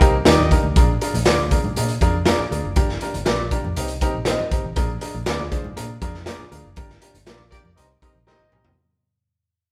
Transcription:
0.01 C2 A#3 C4 D#4 G4 A#4, kick, closed hi-hat
0.25 D#2 A#3 D4 D#4 G4 A#4 D5 D#5, snare, closed hi-hat, high conga
0.38 low conga
0.51 A#3 D4 D#4 G4 A#4, kick, closed hi-hat
0.63 D2
0.76 A#1 D4 F4 G#4 A#4, kick, closed hi-hat, low conga
1.01 D4 F4 G#4 A#4, closed hi-hat
1.14 A#1, closed hi-hat, high conga
1.25 D2 D4 F4 G#4 A#4 D5, snare, closed hi-hat, muted conga
1.39 high conga
1.51 D4 F4 G#4 A#4, kick, closed hi-hat, muted conga
1.64 G#2, low conga
1.76 A#2 D4 F4 G#4 A#4, closed hi-hat, high conga
1.88 closed hi-hat
2.01 F2 D4 F4 G#4 A#4, kick, closed hi-hat, muted conga
2.26 D4 F4 G#4 A#4 D5, snare, closed hi-hat, muted conga, high conga
2.38 low conga
2.51 D2 D4 F4 G#4 A#4, closed hi-hat, muted conga
2.64 F#1
2.76 G1 D4 F4 G4 A#4, kick, closed hi-hat, muted conga, low conga
2.89 snare
3.01 D4 F4 G4 A#4, closed hi-hat, muted conga
3.14 G1, closed hi-hat, high conga
3.26 A#1 D4 F4 G4 A#4 D5, snare, closed hi-hat
3.40 high conga
3.51 D4 F4 G4 A#4, kick, closed hi-hat, muted conga
3.64 F2, low conga
3.76 C2 C4 D#4 G4 A#4, closed hi-hat, high conga
3.88 closed hi-hat
4.01 C4 D#4 G4 A#4, kick, closed hi-hat, muted conga
4.15 A#1
4.25 C4 D#4 G4 A#4 C5 D#5, snare, closed hi-hat, muted conga, high conga
4.39 low conga
4.51 G1 C4 D#4 G4 A#4, kick, closed hi-hat, muted conga
4.64 A1
4.76 A#1 D4 F4 G#4 A#4, kick, closed hi-hat, low conga
5.01 D4 F4 G#4 A#4, closed hi-hat, muted conga
5.14 A#1, high conga
5.26 D2 D4 F4 G#4 A#4 D5, snare, closed hi-hat
5.40 high conga
5.51 D4 F4 G#4 C5, kick, closed hi-hat, muted conga
5.64 G#2, low conga
5.76 A#2 D4 F4 G#4 A#4, closed hi-hat, muted conga, high conga
6.01 F2 D4 F4 G#4 A#4, kick, closed hi-hat
6.14 snare
6.26 D4 F4 G#4 A#4 D5, snare, closed hi-hat, muted conga, high conga
6.39 low conga
6.51 D2 D4 F4 G#4 A#4, closed hi-hat
6.64 F#1
6.76 G1 D4 F4 G4 A#4, kick, closed hi-hat, muted conga, low conga
6.90 snare
7.02 D4 F4 G4 A#4, closed hi-hat
7.14 G1, closed hi-hat, high conga
7.26 A#1 D4 F4 G4 A#4 D5, snare, closed hi-hat
7.40 high conga
7.51 D4 F4 G4 A#4 D5, kick, closed hi-hat, muted conga
7.64 F2, low conga
7.76 C2 C4 D#4 G4 A#4 C5 D#5, closed hi-hat, muted conga, high conga
8.02 C4 D#4 G4 A#4 C5 D#5, muted fingered electric bass stroke, kick, closed hi-hat, muted conga
8.14 A#1
8.27 C4 D#4 G4 A#4 C5 D#5, snare, muted conga, high conga
8.39 G1, low conga
8.51 B1 C4 D#4 G4 A#4, mid tom, muted conga
8.65 floor tom

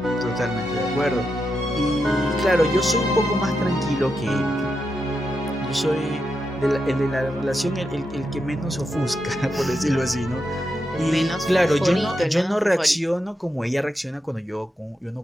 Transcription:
Already playing: F#3 B3 F#4 B4 F#5
0.03 B1 B2 B3 D4 F#4 B4 F#5 F#6
0.29 F#3
0.54 B3 C#4
1.05 B3 F#4
1.30 B4
1.54 A3 C#5 C#6
1.80 F#5
2.04 C2 C3 G#3 D#4 F4 F#4 C5 C6 F#6
2.32 F#3
2.57 G#3 D#4
3.12 D#4 F#4
3.40 G#4
3.68 A#4 D#5 A#5
3.96 F#5
4.25 C#2 C#3 G#3 C#4 F#4 G#4 C#5 G#5 F#6
4.56 G#3
5.15 F#4
6.03 F#5
6.62 C#3 G#3 C#4 F4 C#5 F6
6.72 C#3
6.80 C#3
6.88 C#3
6.92 C#3 G#3
7.05 C#3
7.14 C#3
7.22 C#3 C#4
7.31 C#3
7.40 C#3
7.48 C#3 F4
7.56 C#3
7.64 C#3
7.72 C#3
7.80 C#3
7.89 C#3
7.98 C#3
8.06 C#3 C#5
8.15 C#3
8.23 C#3
8.31 C#3
8.38 C#3 F5
8.48 C#3
8.56 C#3
8.64 C#3 G#5
8.73 C#3
8.81 C#3
8.91 F#1 F#2 F#3 A3 C#4 F#4 G#4 G#5
9.18 A3 A4
9.43 F#3 A3 C#4 F#4
9.61 A4 A5
9.70 A3 A4
9.93 C#3 F#3 A3 C#4 F#4
10.20 D3 A3 A4
10.28 B4 B5
10.44 C#3 F#3 A3 C#4 F#4
10.70 A3 A4
10.94 C#3 F#3 A3 C#4 F#4 C#5 C#6
11.21 A3 A4
11.45 F#3 A3 C#4 F#4
11.71 A3 A4
11.94 C#3 F#3 A3 C#4 F#4 F#5 F#6
12.20 D3 A3 A4

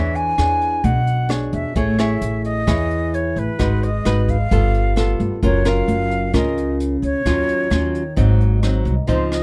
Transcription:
Already playing: E2 E3 D4 G#4 C#5 E5
0.15 G#5, closed hi-hat
0.38 E2 D4 G#4 C#5, cross-stick, closed hi-hat
0.61 closed hi-hat
0.84 B1 B2 F#5, kick, closed hi-hat
1.07 closed hi-hat
1.29 D4 G#4 C#5, cross-stick, closed hi-hat
1.53 E2 E5, closed hi-hat
1.75 A1 A3 E4 G#4 C#5, kick, closed hi-hat
1.99 E4 G#4 C#5 E5, cross-stick, closed hi-hat
2.21 A1, closed hi-hat
2.44 D#5, closed hi-hat
2.67 E2 E3 E4 G#4 C#5, kick, cross-stick, closed hi-hat
2.91 closed hi-hat
3.14 C#5, closed hi-hat
3.36 A1 B4, closed hi-hat
3.59 G#1 G#3 D#4 F#4 B4, kick, cross-stick, closed hi-hat
3.83 D#5, closed hi-hat
4.05 G#1 D#4 F#4 B4, cross-stick, closed hi-hat
4.28 F5, kick, closed hi-hat
4.51 G1 G3 B3 F4 A4, kick, closed hi-hat
4.74 closed hi-hat
4.96 B3 F4 A4, cross-stick, closed hi-hat
5.20 G1, closed hi-hat
5.43 F#1 F#3 C#4 F4 A#4 C#5, kick, closed hi-hat
5.65 C#4 F4 A#4 F5, cross-stick, closed hi-hat
5.88 F#1, closed hi-hat
6.11 closed hi-hat
6.33 C#2 C#3 C#4 F4 A#4 D#5, kick, cross-stick, closed hi-hat
6.57 closed hi-hat
6.80 closed hi-hat
7.02 C#2 C#5, closed hi-hat
7.25 D#2 D#3 F#3 C#4 F4, kick, cross-stick, closed hi-hat
7.49 closed hi-hat
7.70 D#2 F#3 C#4 F4, cross-stick, closed hi-hat
7.95 closed hi-hat
8.16 G#1 G#2 F#3 C4 D#4, kick, closed hi-hat
8.40 closed hi-hat
8.63 F#3 C4 D#4, cross-stick, closed hi-hat
8.85 C2, closed hi-hat
9.07 C#2 C#3 F3 C4 D#4 C5, kick, closed hi-hat
9.32 D#5, cross-stick, closed hi-hat

